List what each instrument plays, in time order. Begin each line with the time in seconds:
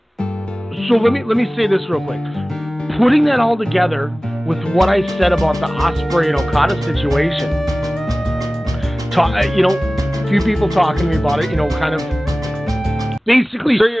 0.18 nylon-string guitar G2 G3 A#3 F4 A4
0.47 nylon-string guitar A#3 F4 A4
0.77 nylon-string guitar D3 G3
0.91 nylon-string guitar A#3 F4 A4
1.04 nylon-string guitar G2
1.34 nylon-string guitar D3 G3 A#3 F4 A4
1.62 nylon-string guitar A#3 F4 A4
1.92 nylon-string guitar D3
2.07 nylon-string guitar A#3 F4 A4
2.34 nylon-string guitar G2
2.50 nylon-string guitar D#3 A#3 D4 G4
2.79 nylon-string guitar A#3 D4 G4
3.08 nylon-string guitar A#2 D#3
3.23 nylon-string guitar A#3 D4 G4
3.36 nylon-string guitar D#3
3.65 nylon-string guitar A#2 D#3 A#3 D4 G4
4.22 nylon-string guitar A#2 A#3 D4 G4
4.51 nylon-string guitar A#3 D4 G4, clarinet A#4
4.65 nylon-string guitar F3 A#3 F4 A4, clarinet C5
4.80 nylon-string guitar G3, clarinet D5, kick, cross-stick, closed hi-hat
5.07 nylon-string guitar A#3 F4 A4, cross-stick, closed hi-hat
5.21 kick, closed hi-hat
5.37 nylon-string guitar D3 G3, kick, cross-stick, closed hi-hat
5.53 nylon-string guitar A#3 F4 A4, cross-stick, closed hi-hat
5.66 clarinet A#4, closed hi-hat
5.77 nylon-string guitar D3, kick, cross-stick
5.95 nylon-string guitar D3 G3 A#3 F4, kick, closed hi-hat
6.10 cross-stick, closed hi-hat
6.23 closed hi-hat
6.35 nylon-string guitar D3 A#3 F4 A4, kick, cross-stick, closed hi-hat
6.52 nylon-string guitar A#2 D3 A#3 F4 A4, kick, closed hi-hat
6.68 cross-stick
6.81 clarinet A#4, cross-stick, closed hi-hat
6.93 nylon-string guitar A#3 D4 G4, clarinet C5, kick
7.10 nylon-string guitar D#3, clarinet D5, kick, cross-stick, closed hi-hat
7.38 nylon-string guitar A#3 D4 G4, cross-stick, closed hi-hat
7.51 kick, closed hi-hat
7.67 nylon-string guitar A#2 D#3, kick, cross-stick, closed hi-hat
7.83 nylon-string guitar A#3 D4 G4, cross-stick
7.96 clarinet D#5, closed hi-hat
8.07 nylon-string guitar A#2, kick, cross-stick, closed hi-hat
8.25 nylon-string guitar A#2 D#3 A#3 G4, kick, closed hi-hat
8.40 cross-stick, closed hi-hat
8.54 closed hi-hat
8.65 nylon-string guitar A#2, kick, cross-stick
8.82 nylon-string guitar A#2 A#3 D4 G4, kick, closed hi-hat
8.98 cross-stick, closed hi-hat
9.11 clarinet A#4, cross-stick, closed hi-hat
9.24 nylon-string guitar G3 A3 E4, clarinet C5, kick, closed hi-hat
9.40 nylon-string guitar C#3, clarinet C#5, kick, cross-stick, closed hi-hat
9.68 cross-stick, closed hi-hat
9.81 nylon-string guitar G3 A3 E4, kick, closed hi-hat
9.98 nylon-string guitar C#3, kick, cross-stick, closed hi-hat
10.13 nylon-string guitar G3 A3 E4, cross-stick, closed hi-hat
10.24 clarinet A4, closed hi-hat
10.37 nylon-string guitar E3 G3 A3 E4, kick, cross-stick
10.55 nylon-string guitar C#3 E3 G3 A3 E4, kick, closed hi-hat
10.70 cross-stick, closed hi-hat
10.83 closed hi-hat
10.94 nylon-string guitar E3 G3 A3, kick, cross-stick, closed hi-hat
10.98 nylon-string guitar E4
11.12 nylon-string guitar A2 C#3, kick, closed hi-hat
11.28 nylon-string guitar G3 A3 E4, cross-stick
11.39 clarinet B4, cross-stick, closed hi-hat
11.53 clarinet C5, kick
11.70 nylon-string guitar D3 C4 G4 A4, kick, cross-stick, closed hi-hat
11.96 nylon-string guitar C4 G4 A4, clarinet D5, cross-stick, closed hi-hat
12.09 clarinet C5, kick, closed hi-hat
12.26 nylon-string guitar A2 D3, clarinet D5, kick, cross-stick, closed hi-hat
12.42 nylon-string guitar C4 G4 A4, cross-stick
12.55 closed hi-hat
12.66 nylon-string guitar A2, clarinet G5, kick, cross-stick, closed hi-hat
12.84 nylon-string guitar A2 D3 C4 G4 A4, kick, closed hi-hat
12.99 cross-stick, closed hi-hat
13.12 closed hi-hat